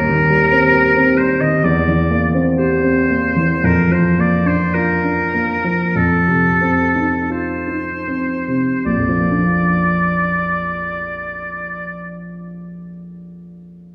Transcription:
0.00 1.61 D#2 medium
0.00 1.19 A#4 loud
0.09 0.44 D#3 soft
0.30 0.65 G3 soft
0.52 0.87 C4 medium
0.74 1.10 G4 medium
0.96 1.32 C4 medium
1.17 1.55 G3 soft
1.17 1.42 C5 medium
1.40 1.65 D#3 soft
1.40 1.65 D#5 medium
1.64 3.60 E2 medium
1.64 2.31 D5 medium
1.88 2.26 E3 soft
2.11 2.50 A#3 soft
2.34 2.74 C4 medium
2.59 3.00 G4 soft
2.59 3.66 C5 medium
2.83 3.26 C4 soft
3.10 3.54 A#3 soft
3.36 3.64 E3 soft
3.64 5.92 F2 medium
3.64 3.94 A#4 medium
3.91 4.35 F3 soft
3.91 4.21 C5 medium
4.18 4.64 A#3 soft
4.18 4.48 D5 medium
4.46 4.92 D4 soft
4.46 4.76 C5 medium
4.74 5.22 F4 soft
4.74 5.97 A#4 medium
5.04 5.52 D4 soft
5.34 5.84 A#3 soft
5.64 5.96 F3 soft
5.96 8.83 F2 medium
5.96 7.31 A4 medium
6.28 6.82 C3 soft
6.61 7.17 C4 soft
6.95 7.53 D#4 soft
7.30 7.92 F4 soft
7.30 8.84 C5 medium
7.68 8.33 D#4 soft
8.08 8.72 C4 soft
8.48 8.86 C3 soft
8.85 12.33 A#1 soft
8.85 12.33 D5 medium
8.97 12.44 F2 soft
9.09 12.56 F3 soft
9.20 12.67 A#3 soft
9.31 12.79 D4 soft
9.43 12.90 F4 soft

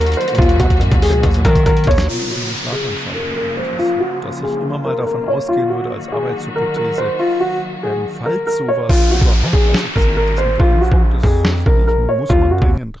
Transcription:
0.00 0.15 D#2 loud
0.00 2.05 D#3 medium
0.00 2.05 F#3 medium
0.00 2.05 A#3 medium
0.00 2.05 F#4 medium
0.00 0.14 A#4 medium
0.00 closed hi-hat medium
0.06 closed hi-hat medium
0.12 closed hi-hat soft
0.14 0.35 C5 medium
0.14 closed hi-hat medium
0.21 closed hi-hat medium
0.28 closed hi-hat medium
0.35 0.59 D#2 loud
0.35 0.57 F4 medium
0.35 kick loud
0.35 closed hi-hat medium
0.42 closed hi-hat medium
0.49 closed hi-hat medium
0.59 0.82 D#2 loud
0.59 0.78 F#4 medium
0.59 kick medium
0.59 closed hi-hat medium
0.70 kick medium
0.70 closed hi-hat medium
0.81 0.91 F#2 loud
0.81 closed hi-hat medium
0.92 1.14 D#2 loud
0.92 kick medium
0.92 closed hi-hat medium
1.02 1.20 G#4 medium
1.02 open hi-hat medium
1.13 1.23 C#2 loud
1.13 closed hi-hat soft
1.23 1.44 D#2 loud
1.23 kick medium
1.23 closed hi-hat medium
1.34 closed hi-hat medium
1.45 1.86 D#3 loud
1.45 1.63 A#4 medium
1.45 kick medium
1.45 closed hi-hat medium
1.55 kick medium
1.55 closed hi-hat medium
1.66 1.84 A#4 medium
1.66 kick medium
1.66 closed hi-hat medium
1.77 closed hi-hat soft
1.84 2.08 D#2 loud
1.84 2.06 C#5 medium
1.84 kick loud
1.84 closed hi-hat medium
1.91 closed hi-hat medium
1.98 snare medium
2.09 5.46 C#3 medium
2.09 5.46 F3 medium
2.09 8.85 A#3 medium
2.09 5.46 F4 medium
2.09 2.27 F4 loud
2.09 downlifter medium
2.30 2.48 F#4 medium
2.72 2.91 G#4 medium
3.15 3.33 A#4 medium
3.36 3.54 A#4 medium
3.57 3.75 C5 medium
3.79 3.97 F4 loud
4.00 4.18 F#4 medium
4.43 4.61 G#4 medium
4.85 5.03 A#4 medium
5.07 5.25 A#4 medium
5.28 5.46 C#5 medium
5.49 8.86 D#3 medium
5.49 8.86 F#3 medium
5.49 5.67 F4 loud
5.49 8.86 F#4 medium
5.70 5.88 F#4 medium
6.12 6.31 G#4 medium
6.56 6.74 A#4 medium
6.77 6.95 A#4 medium
6.98 7.16 C5 medium
7.19 7.37 F4 medium
7.40 7.59 F#4 medium
7.83 8.01 G#4 medium
8.26 8.44 A#4 medium
8.47 8.65 A#4 medium
8.68 8.86 C#5 medium
8.89 9.20 A#1 loud
8.89 9.08 F4 loud
8.89 kick loud
8.89 crash loud
8.89 downlifter medium
9.11 9.29 F#4 medium
9.21 9.44 A#1 loud
9.21 kick medium
9.43 9.53 F3 loud
9.53 9.74 A#1 loud
9.53 9.71 G#4 medium
9.53 kick medium
9.74 snare loud
9.95 10.57 G#1 loud
9.95 10.14 A#4 medium
9.95 kick loud
10.17 10.35 A#4 medium
10.38 10.56 C5 medium
10.60 10.90 A#1 loud
10.60 10.78 F4 loud
10.60 kick loud
10.81 10.99 F#4 medium
10.92 11.22 A#1 loud
10.92 kick medium
11.23 11.64 F2 loud
11.23 11.42 G#4 medium
11.23 kick medium
11.45 snare loud
11.66 12.07 A#1 loud
11.66 11.84 A#4 medium
11.66 kick loud
11.87 12.05 A#4 medium
12.09 12.27 C#5 medium
12.29 12.53 D#2 loud
12.29 12.48 F4 loud
12.29 kick loud
12.51 12.61 F#2 medium
12.51 12.69 F#4 medium
12.62 12.78 D#2 loud
12.62 kick medium

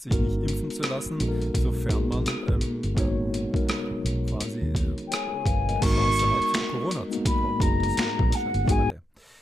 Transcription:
0.09 0.60 G#1 medium
0.09 1.10 G#3 medium
0.09 1.11 B3 medium
0.09 1.12 D#4 medium
0.09 1.12 F#4 medium
0.09 kick medium
0.09 closed hi-hat medium
0.13 1.13 A#4 medium
0.48 closed hi-hat medium
0.70 closed hi-hat soft
0.83 cross-stick medium
0.83 closed hi-hat medium
1.06 muted fingered electric bass stroke soft
1.17 1.49 A#1 medium
1.17 1.85 G#3 medium
1.17 1.85 B3 medium
1.17 1.86 D#4 medium
1.17 1.87 F#4 medium
1.17 closed hi-hat medium
1.22 1.28 A4 medium
1.28 1.90 A#4 medium
1.42 closed hi-hat soft
1.54 1.85 B1 medium
1.54 kick medium
1.54 closed hi-hat medium
1.89 2.90 G#3 medium
1.89 2.91 B3 medium
1.89 2.91 D#4 medium
1.89 2.92 F#4 medium
1.89 kick medium
1.89 closed hi-hat medium
1.94 2.92 G#4 medium
2.12 2.24 A#1 medium
2.12 closed hi-hat soft
2.26 muted fingered electric bass stroke soft
2.26 cross-stick medium
2.26 closed hi-hat medium
2.48 2.60 G#1 medium
2.48 kick medium
2.61 closed hi-hat medium
2.83 2.98 G1 medium
2.83 closed hi-hat soft
2.95 3.45 G#1 medium
2.95 3.48 G#3 medium
2.95 3.48 B3 medium
2.95 3.49 D#4 medium
2.95 3.50 F#4 medium
2.95 kick medium
2.95 closed hi-hat medium
3.00 3.50 C#5 medium
3.34 closed hi-hat medium
3.51 4.82 G#3 medium
3.51 4.83 B3 medium
3.51 4.83 D#4 medium
3.51 4.84 F#4 medium
3.51 kick medium
3.56 4.85 A#4 medium
3.56 closed hi-hat soft
3.69 cross-stick medium
3.69 closed hi-hat medium
3.91 muted fingered electric bass stroke soft
4.05 4.34 B1 medium
4.05 closed hi-hat medium
4.28 closed hi-hat soft
4.40 muted fingered electric bass stroke soft
4.40 closed hi-hat medium
4.62 4.92 D#2 medium
4.75 kick medium
4.75 closed hi-hat medium
4.98 closed hi-hat soft
5.07 5.45 C#5 medium
5.07 5.14 G5 medium
5.11 5.45 G#4 soft
5.11 5.84 G#5 medium
5.11 cross-stick medium
5.11 closed hi-hat medium
5.46 5.77 G1 medium
5.46 5.67 B4 medium
5.46 5.67 F5 medium
5.46 kick medium
5.46 closed hi-hat medium
5.69 5.84 A#4 soft
5.69 6.02 D#5 medium
5.69 closed hi-hat soft
5.80 6.31 G#1 loud
5.80 6.98 G#3 medium
5.80 6.99 B3 medium
5.80 7.00 D#4 medium
5.80 7.00 F#4 medium
5.80 6.89 C#6 loud
5.80 kick loud
5.80 closed hi-hat medium
5.80 crash medium
5.85 7.01 A#4 loud
6.19 closed hi-hat medium
6.40 muted fingered electric bass stroke soft
6.40 closed hi-hat soft
6.54 finger snap medium
6.54 snare loud
6.54 closed hi-hat medium
6.91 closed hi-hat medium
7.09 7.56 G#3 medium
7.09 7.57 B3 medium
7.09 7.58 D#4 medium
7.09 7.58 F#4 medium
7.13 7.59 A#3 medium
7.13 closed hi-hat soft
7.25 7.64 B5 medium
7.25 kick medium
7.25 closed hi-hat medium
7.58 7.91 F#1 medium
7.58 8.60 G#3 medium
7.58 8.61 B3 medium
7.58 8.62 D#4 medium
7.58 8.62 F#4 medium
7.58 8.37 A#5 medium
7.58 kick loud
7.58 closed hi-hat medium
7.63 8.63 G#4 medium
7.83 closed hi-hat soft
7.97 finger snap medium
7.97 muted fingered electric bass stroke soft
7.97 snare loud
7.97 closed hi-hat medium
8.19 8.31 A#1 medium
8.19 kick medium
8.32 8.72 F#5 medium
8.32 closed hi-hat medium
8.54 8.66 G1 medium
8.54 closed hi-hat soft
8.65 8.86 G#1 loud
8.65 8.90 G#3 medium
8.65 8.90 B3 medium
8.65 8.90 D#4 medium
8.65 8.90 F#4 medium
8.65 kick loud
8.69 8.90 G#4 loud
8.69 8.90 G#5 loud
8.69 closed hi-hat medium

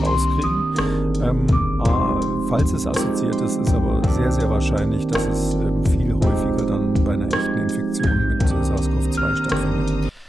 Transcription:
0.00 0.37 C2 loud
0.00 0.69 D#3 medium
0.00 0.66 A#3 medium
0.00 0.67 C4 medium
0.00 0.67 D4 medium
0.00 0.68 G4 medium
0.05 0.43 C6 medium
0.05 closed hi-hat soft
0.42 0.49 G1 soft
0.42 1.54 D#6 medium
0.42 closed hi-hat soft
0.74 1.74 D#3 medium
0.74 1.74 A#3 medium
0.74 1.75 C4 medium
0.74 closed hi-hat medium
0.78 1.47 G1 medium
0.78 1.76 D4 medium
0.78 0.85 G#4 soft
0.78 cross-stick medium
0.87 1.80 A#4 medium
1.15 closed hi-hat soft
1.48 1.88 G1 medium
1.48 kick medium
1.48 closed hi-hat soft
1.53 1.88 D6 medium
1.84 2.55 F1 medium
1.84 2.83 F3 medium
1.84 2.84 G#3 medium
1.84 2.84 C4 medium
1.84 2.85 D#4 medium
1.84 kick loud
1.84 closed hi-hat medium
1.89 2.86 G4 medium
1.89 3.29 C6 medium
2.22 closed hi-hat soft
2.59 2.67 A#1 soft
2.59 kick medium
2.59 closed hi-hat soft
2.93 3.92 F3 medium
2.93 3.02 G3 soft
2.93 3.94 C4 medium
2.93 cross-stick loud
2.93 closed hi-hat medium
2.98 3.96 G#3 medium
2.98 3.95 D#4 medium
2.98 3.95 G4 medium
3.33 3.66 C6 medium
3.33 closed hi-hat soft
3.67 4.01 A#1 loud
3.67 4.02 G5 medium
3.67 kick medium
3.67 closed hi-hat soft
4.02 4.73 C2 loud
4.02 5.01 D#3 medium
4.02 5.02 A#3 medium
4.02 5.02 C4 medium
4.02 kick loud
4.02 closed hi-hat medium
4.06 5.03 D4 medium
4.06 5.04 G4 medium
4.40 closed hi-hat soft
4.78 4.86 G1 soft
4.78 closed hi-hat soft
5.10 6.10 D#3 medium
5.10 6.11 A#3 medium
5.10 6.12 C4 medium
5.10 closed hi-hat medium
5.15 5.83 G1 medium
5.15 6.12 D4 medium
5.15 6.13 F4 medium
5.15 cross-stick loud
5.51 closed hi-hat soft
5.86 6.19 G1 loud
5.86 kick medium
5.86 closed hi-hat soft
6.21 6.92 F1 medium
6.21 7.20 F3 medium
6.21 7.20 G#3 medium
6.21 7.21 C4 medium
6.21 7.22 D#4 medium
6.21 kick medium
6.21 closed hi-hat medium
6.27 7.23 G4 medium
6.58 closed hi-hat soft
6.95 7.03 A#1 soft
6.95 kick medium
6.95 closed hi-hat soft
7.30 8.29 F3 medium
7.30 7.38 G3 soft
7.30 8.30 C4 medium
7.30 cross-stick loud
7.30 closed hi-hat medium
7.34 8.33 G#3 medium
7.34 8.31 D#4 medium
7.34 8.32 G4 medium
7.34 7.95 G#6 medium
7.69 closed hi-hat soft
7.99 8.05 G#6 medium
7.99 closed hi-hat soft
8.04 8.37 A#1 medium
8.04 9.18 G6 medium
8.04 kick medium
8.39 9.10 C2 loud
8.39 9.38 D#3 medium
8.39 9.38 A#3 medium
8.39 9.39 C4 medium
8.39 10.09 C5 medium
8.39 10.09 A#5 medium
8.39 10.09 D#6 medium
8.39 kick loud
8.39 closed hi-hat medium
8.43 9.40 D4 medium
8.43 8.49 F#4 medium
8.51 9.44 G4 medium
8.77 closed hi-hat soft
9.15 9.22 G1 soft
9.15 10.09 F6 medium
9.15 closed hi-hat soft
9.48 10.09 G1 loud
9.48 9.55 D3 soft
9.48 10.09 A#3 medium
9.48 10.09 C4 medium
9.48 cross-stick loud
9.48 closed hi-hat medium
9.52 10.09 D#3 medium
9.52 10.09 D4 medium
9.52 10.09 G4 medium
9.87 closed hi-hat soft

